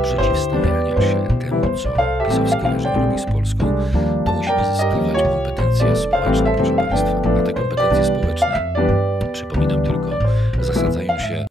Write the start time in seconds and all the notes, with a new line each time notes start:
Already playing: G4 B4 E5
0.08 B1
0.18 G1 E4 G4 C5
0.30 D2
0.52 E3 G3 B3 D4
0.63 E2 G4 B4 D5
0.91 B4
0.96 G2 E3 G3 B3 D4 E4 G4 C5
1.29 B2
1.51 E3 G3 B3 E4
1.63 E2 C5
1.74 C2
1.84 B1 D5
1.95 C2 A4 C5 F5
2.20 G4 A4 E5
2.28 A1 E3 G3 A3 C4
2.52 F5
2.61 B1 E3 G3 A3 C4
2.65 F5
2.85 C5 D5 G5
2.94 A#1 D3 G3 G#3 C4
3.15 muted upright bass stroke
3.27 G#1
3.60 C2 D3 G3 G#3 D4
3.93 D#2 F3 G3 A#3 D4
4.26 F2 A5
4.47 A#4 D5 G5
4.58 G2
4.79 G4 A#4 D#5
4.92 D#2 F3 G3 A#3 C#4
5.14 F4 G4 C#5
5.25 C2
5.58 A#1 C5
5.80 E3 G3 A3 B3 A4 D5
5.91 F1
6.13 A4 C5 F5
6.25 A1 E3 G3 A3 C4
6.45 A4 C5 E5
6.57 F1 E3 G3 A3 C4
6.78 F5
6.90 G1 F3 A3 B3 D4 B4 D5 G5
7.23 A1 F3 A3 B3 D4
7.45 muted upright bass stroke
7.54 B1 B4 C5
7.77 G4 B4 D5
7.90 C2 E3 G3 B3 D4
8.23 E2
8.42 F5
8.53 F2 E5
8.75 E3 G3 B3 D4 G4 D5
8.79 B4
8.88 G2
9.21 E2
9.54 D2 E3 G3 B3 D4
9.87 C2 E3 G3 B3 D4
10.11 D5
10.20 A1
10.24 C5
10.53 B1
10.58 B4
10.75 E3 G#3 B3 E4
10.86 E2
11.09 F5
11.20 G#2 E5